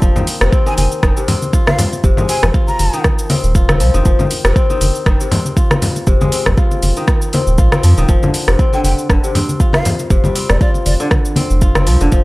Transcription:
Already playing: kora A#3 C4 D4
0.02 sub bass F1, kora F3, kick, shaker
0.16 kora D#3, muted conga, high conga, low conga, shaker
0.27 open hi-hat, shaker
0.41 sub bass F1, kora C3, cross-stick, muted conga, shaker
0.52 kora C4, kick, shaker
0.66 kora D#3, flute G#5, muted conga, shaker
0.77 sub bass F1, flute G#5, open hi-hat, high conga, shaker
0.92 shaker
1.03 sub bass F1, kora D#3, kick, cross-stick, muted conga, shaker
1.17 kora C3, shaker
1.28 kora C4, open hi-hat, muted conga, low conga, shaker
1.42 high conga, shaker
1.53 kora F4, kick, muted conga, shaker
1.67 flute F5, cross-stick, high conga, shaker
1.78 open hi-hat, low conga, shaker
1.92 muted conga, shaker
2.04 sub bass F1, kora C3, kick, shaker
2.17 kora G#3, muted conga, high conga, low conga, shaker
2.29 kora C4, flute G#5, open hi-hat, shaker
2.43 sub bass F1, cross-stick, muted conga, low conga, shaker
2.54 kora F4, kick, shaker
2.67 flute A#5, muted conga, shaker
2.79 sub bass F1, open hi-hat, high conga, shaker
2.93 kora D#3, shaker
3.04 kick, cross-stick, muted conga, high conga, shaker
3.19 shaker
3.30 kora C4, open hi-hat, muted conga, high conga, shaker
3.44 sub bass D#1, shaker
3.55 kora F4, kick, muted conga, shaker
3.69 kora C4, cross-stick, high conga, shaker
3.80 sub bass C2, kora F3, open hi-hat, shaker
3.94 sub bass F1, kora D#3, muted conga, high conga, shaker
4.05 sub bass F1, kora F3, kick, shaker
4.19 kora D#3, muted conga, high conga, low conga, shaker
4.31 open hi-hat, shaker
4.44 sub bass F1, kora C3, cross-stick, muted conga, shaker
4.56 kora C4, kick, shaker
4.70 kora D#3, muted conga, shaker
4.81 sub bass F1, open hi-hat, high conga, shaker
4.95 shaker
5.06 sub bass F1, kora D#3, kick, cross-stick, muted conga, shaker
5.20 kora C3, shaker
5.31 kora C4, open hi-hat, muted conga, low conga, shaker
5.45 high conga, shaker
5.57 kora F4, kick, muted conga, shaker
5.71 cross-stick, high conga, shaker
5.82 open hi-hat, low conga, shaker
5.96 muted conga, shaker
6.07 sub bass F1, kora C3, kick, shaker
6.21 kora G#3, muted conga, high conga, low conga, shaker
6.32 kora C4, open hi-hat, shaker
6.46 sub bass F1, kick, cross-stick, muted conga, low conga, shaker
6.57 kora F4, kick, shaker
6.71 muted conga, shaker
6.83 sub bass F1, open hi-hat, high conga, shaker
6.97 kora D#3, shaker
7.08 kick, cross-stick, muted conga, high conga, shaker
7.22 shaker
7.33 kora C4, open hi-hat, muted conga, high conga, shaker
7.47 sub bass D#1, shaker
7.58 sub bass A#1, kora F4, kick, muted conga, shaker
7.72 kora C4, cross-stick, high conga, shaker
7.83 sub bass F2, kora F3, open hi-hat, shaker
7.97 sub bass D#1, kora D#3, muted conga, high conga, shaker
8.09 sub bass F1, kora F3, kick, shaker
8.23 kora D3, muted conga, high conga, low conga, shaker
8.34 open hi-hat, shaker
8.48 sub bass F1, kora C3, cross-stick, muted conga, shaker
8.59 kora C4, kick, shaker
8.73 kora D3, flute G5, muted conga, shaker
8.84 sub bass F1, flute G5, open hi-hat, high conga, shaker
8.99 shaker
9.09 sub bass F1, kora D3, kick, cross-stick, muted conga, shaker
9.24 kora C3, shaker
9.35 kora C4, open hi-hat, muted conga, low conga, shaker
9.49 high conga, shaker
9.60 kora F4, kick, shaker
9.73 flute F5, cross-stick, high conga, shaker
9.85 open hi-hat, low conga, shaker
9.99 muted conga, shaker
10.10 sub bass F1, kora C3, kick, shaker
10.24 kora G3, muted conga, high conga, low conga, shaker
10.36 kora C4, open hi-hat, shaker
10.49 sub bass F1, flute D5, cross-stick, muted conga, low conga, shaker
10.61 kora F4, flute D5, kick, shaker
10.74 muted conga, shaker
10.86 sub bass F1, flute D5, open hi-hat, high conga, shaker
11.00 kora D3, flute D5, shaker
11.11 kick, cross-stick, muted conga, high conga, shaker
11.25 shaker
11.36 kora C4, open hi-hat, muted conga, high conga, shaker
11.50 sub bass F1, shaker
11.61 kora F4, kick, muted conga, shaker
11.75 kora C4, cross-stick, high conga, shaker
11.87 sub bass C2, kora F3, open hi-hat, shaker
12.01 sub bass F1, kora D3, muted conga, high conga, shaker
12.12 sub bass F1, kora F3, kick, shaker

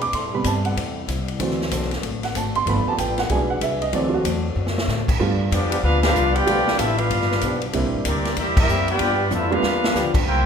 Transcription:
Already playing: upright bass B2
0.01 upright piano D6, ride
0.12 steel-string acoustic guitar A2 G3 C4 E4, upright bass A2, trombone section G3 E4 A4, upright piano C6, kick, ride
0.33 upright piano C3 G3 B3 B5
0.44 upright bass G2, steel-string acoustic guitar A2 G3 C4 E4, upright piano A5, kick, hi-hat pedal, ride
0.65 upright piano F#5, ride
0.75 upright bass E2, steel-string acoustic guitar A2 G3 C4 E4, kick, ride
1.06 upright bass C2, steel-string acoustic guitar A2 G3 C4 E4, kick, hi-hat pedal, ride
1.28 ride
1.38 upright bass D2, steel-string acoustic guitar D3 A3 C4 F#4, upright piano E3 F#3 C4, kick, ride
1.50 snare
1.61 snare
1.70 upright bass B1, steel-string acoustic guitar D3 A3 C4 F#4, trombone section F#3 C4 D4 A4, kick, hi-hat pedal, ride
1.82 snare
1.91 snare, ride
2.02 upright bass A1, steel-string acoustic guitar D3 A3 C4 F#4, kick, ride
2.23 upright piano F#5, snare, ride
2.34 upright bass G#1, steel-string acoustic guitar D3 A3 C4 F#4, upright piano A5, kick, hi-hat pedal, ride
2.55 upright piano C6, ride
2.65 upright bass G1, upright piano F3 A3 B3, steel-string acoustic guitar G3 D4 F4 B4, kick, ride
2.69 upright piano B5
2.86 trombone section F3 B3 D4 G4, upright piano A5, muted upright bass stroke
2.97 upright bass A1, steel-string acoustic guitar G3 D4 F4 B4, upright piano G5, kick, hi-hat pedal, ride
3.18 upright piano F#5, snare, ride
3.28 upright bass B1, steel-string acoustic guitar E3 D4 G#4 B4, trombone section E3 B3 D4 G#4, upright piano F#3 G#3 D4 G#5, kick, ride
3.50 upright piano F#5
3.60 upright bass C2, steel-string acoustic guitar E3 D4 G#4 B4, upright piano E5, kick, hi-hat pedal, ride
3.82 upright piano D#5, ride
3.91 upright bass D2, steel-string acoustic guitar D3 A3 C4 F#4, upright piano E3 F#3 C4 D5, trombone section F#3 C4 D4 A4, kick, ride
4.09 upright piano F4
4.14 upright piano F#4
4.24 upright bass E2, steel-string acoustic guitar D3 A3 C4 F#4, kick, hi-hat pedal, ride
4.56 upright bass F#2, steel-string acoustic guitar D3 A3 C4 F#4
4.67 snare
4.78 snare
4.88 upright bass A2, steel-string acoustic guitar D3 A3 C4 F#4, snare, hi-hat pedal
5.08 kick, crash
5.19 steel-string acoustic guitar G2 F3 B3 D4, upright bass G2, upright piano G3 A3 B3 D4 F4, kick
5.51 upright bass F2, steel-string acoustic guitar G2 F3 B3 D4, trombone section F3 B3 D4, trumpet section B3 F4 G4 D5, kick, hi-hat pedal, ride
5.69 trombone section F3 B3 D4 G4, ride
5.82 upright bass D2, steel-string acoustic guitar G2 F3 B3 D4, trombone section B3 D4 F4, trumpet section D4 G4 B4 F5, kick
6.02 trombone section F3 B3 D4 F4 G4, trumpet section D4 G4 B4 F5, snare, ride
6.15 upright bass C2, steel-string acoustic guitar G2 F3 B3 D4, hi-hat pedal
6.34 trombone section B3 D4 G4, trumpet section F4 B4 D5 G5, ride
6.45 upright bass B1, steel-string acoustic guitar G2 F3 B3, trombone section F3 B3 D4 G4, upright piano G3 A3 B3 D4 F4, kick, ride
6.50 steel-string acoustic guitar D4
6.67 snare
6.77 upright bass A1, steel-string acoustic guitar G2 F3 B3 D4, trumpet section C4 F4 A4 E5, trombone section E4, kick, hi-hat pedal, ride
6.98 trombone section B3 D4 F4, trumpet section D4 G4 B4 F5, ride
7.10 upright bass G1, steel-string acoustic guitar G2 F3 B3 D4, kick, ride
7.21 snare
7.31 snare
7.41 upright bass B1, steel-string acoustic guitar G2 F3 B3 D4, trombone section F3 B3 D4 G4, kick, hi-hat pedal, ride
7.62 ride
7.73 upright bass C2, steel-string acoustic guitar C3 G3 A#3, upright piano G3 A#3 C4 D4 E4, kick, ride
7.77 steel-string acoustic guitar E4
7.84 upright bass A#1
7.95 upright bass G1
8.05 upright bass D2, steel-string acoustic guitar C3 G3 A#3 E4, trombone section G3 A#3 D4, trumpet section C4 G4 A#4 D5, kick, hi-hat pedal, ride
8.25 snare, ride
8.36 upright bass E2, steel-string acoustic guitar C3 G3 A#3 E4, trombone section G3 A#3 E4, trumpet section C4 G4 A#4 E5, kick, ride
8.57 trombone section G3 A#3 E4, trumpet section C4 G4 A#4 E5, kick, crash
8.67 upright bass F#2, steel-string acoustic guitar C3 G3 A#3 E4, trombone section E3 A#3 C4 G4, hi-hat pedal
8.88 trombone section B3 D4 G4, trumpet section F4 B4 D5 G5, ride
8.98 steel-string acoustic guitar G2 F3 B3 D4, upright bass G2, trombone section F3 B3 D4 G4, kick, ride
9.30 upright bass F2, steel-string acoustic guitar G2 F3 B3 D4, trumpet section C4 F4 A4 E5, trombone section E4, hi-hat pedal, high tom
9.51 upright piano G3 A3 B3 D4 F4, trombone section B3 D4 F4, trumpet section D4 G4 B4 F5, high tom
9.62 upright bass E2, steel-string acoustic guitar G2 F3 B3 D4, snare
9.84 snare
9.93 upright bass D2, steel-string acoustic guitar G2 F3 B3 D4, trombone section F3 B3 D4 G4, snare, hi-hat pedal
10.14 kick, crash
10.25 upright bass C2, steel-string acoustic guitar C3 G3 A#3 E4, trombone section A#3 E4 G4, trumpet section E4 A#4 C5 G5, kick

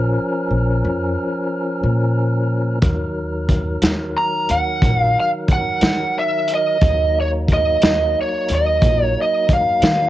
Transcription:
Already playing: upright bass A#1, tonewheel organ F3 C#4 A#4
0.51 upright bass A#1
0.85 upright bass F2
1.84 upright bass A#2
2.82 upright bass D#2, tonewheel organ D#3 F#3 A#4, kick, closed hi-hat
3.49 kick, closed hi-hat
3.82 upright bass D#2, snare, closed hi-hat
4.18 lead electric guitar A#5
4.49 upright bass D#2, lead electric guitar F#5, closed hi-hat
4.82 upright bass A#1, kick, closed hi-hat
4.99 lead electric guitar F5
5.20 lead electric guitar F5
5.48 kick, closed hi-hat
5.53 lead electric guitar F#5
5.81 upright bass D#3, snare, closed hi-hat
6.19 lead electric guitar E5
6.48 closed hi-hat
6.54 lead electric guitar D#5
6.81 upright bass D#2, tonewheel organ F#3 A#3 D#4, kick, closed hi-hat
7.20 lead electric guitar C#5
7.48 kick, closed hi-hat
7.53 lead electric guitar D#5
7.82 upright bass D#2, snare, closed hi-hat
8.21 lead electric guitar C#5
8.48 upright bass D#2, closed hi-hat
8.55 lead electric guitar D#5
8.82 upright bass A#1, kick, closed hi-hat
9.05 lead electric guitar C#5
9.22 lead electric guitar D#5
9.49 kick, closed hi-hat
9.53 lead electric guitar F5
9.82 upright bass D#3, snare, closed hi-hat

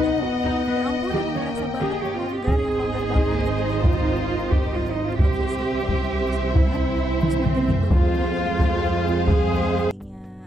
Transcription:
Already playing: french horn section D#4, violin section D#5 F#5
0.21 cello section B2, french horn section B3, viola section F#4
0.43 cello section B2, viola section D#4, taiko
0.67 cello section B2, viola section B4
1.12 double bass section D#2, cello section D#3, french horn section A#3, viola section G4, violin section G5
1.35 cello section D#3, viola section C#5
1.57 cello section D#3, viola section A#4
1.80 cello section D#3 G#4, viola section G4
2.02 cello section D#3 G4, viola section C#5
2.18 cello section F4
2.33 cello section G4
2.46 double bass section G#1, french horn section D#3 C4, viola section D#4, cello section G#4, violin section C5 D#5, taiko
3.15 taiko
3.83 cello section F4, taiko
4.52 cello section G4, taiko
4.75 cello section F4
4.91 cello section D#4
5.07 cello section F4
5.20 double bass section C2, french horn section E3 C4, viola section C4, cello section G4, violin section C5 E5, taiko
5.88 taiko
6.55 cello section E4, taiko
7.23 taiko mid
7.46 cello section C4, taiko mid
7.69 taiko low
7.90 double bass section F2, french horn section G#3 C4, viola section G#3, cello section F4, violin section C5 F5, taiko
8.59 taiko
9.27 cello section G#4, taiko

